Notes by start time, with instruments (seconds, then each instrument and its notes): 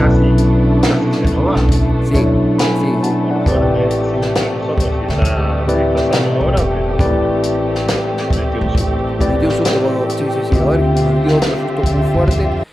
Already playing: upright bass B1, tine electric piano B2 F#3 C#4 E4 A4 B4, string section A3 B3 D4
0.00 tine electric piano D4
0.38 closed hi-hat
0.83 snare, closed hi-hat
1.12 snare
1.25 muted upright bass stroke, kick, closed hi-hat
1.55 upright bass B1, snare
1.69 kick, closed hi-hat
2.14 tine electric piano B2 F#3 D4 E4 A4 C#5, kick, closed hi-hat
2.58 tine electric piano G#5 B5, snare, closed hi-hat
3.03 tine electric piano F#5 A5, closed hi-hat
3.31 tine electric piano D5 F#5
3.46 upright bass A1, tine electric piano A2 E3 C4 G4 B4 D5, string section C4 G4, kick, closed hi-hat
3.91 closed hi-hat
4.21 snare
4.35 snare, closed hi-hat
4.78 muted upright bass stroke, kick, closed hi-hat
5.08 upright bass D2, snare
5.22 kick, closed hi-hat
5.67 tine electric piano A2 E3 C4 G4 B4 D5, closed hi-hat
5.76 tine electric piano E5
5.96 snare
6.12 snare, closed hi-hat
6.41 upright bass B1
6.57 upright bass E1, closed hi-hat
6.99 upright bass A1, tine electric piano A2 E3 C4 G4 B4 D5, kick, closed hi-hat
7.43 closed hi-hat
7.75 snare
7.88 snare, closed hi-hat
8.17 snare
8.30 muted upright bass stroke, kick, closed hi-hat
8.61 upright bass A1
8.75 kick, closed hi-hat
9.19 tine electric piano A2 E3 C4 G4 B4 D5, kick, closed hi-hat
9.49 snare
9.65 snare, closed hi-hat
10.09 closed hi-hat
10.51 upright bass D2, tine electric piano D3 C4 F4 G4 D#5, string section D3 F4 E5, kick, closed hi-hat
10.60 tine electric piano E5
10.96 closed hi-hat
11.28 snare
11.42 snare, closed hi-hat
11.83 muted upright bass stroke, kick, closed hi-hat
12.14 upright bass F2
12.28 kick, closed hi-hat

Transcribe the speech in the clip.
casi, casi se nos va. Sí, sí, Por- sí. Por suerte sigue entre nosotros y está, está sano ahora, pero me, me metió un susto. Metió un susto, Bodo- sí, sí, sí. Odenkirk nos dio otro susto muy fuerte,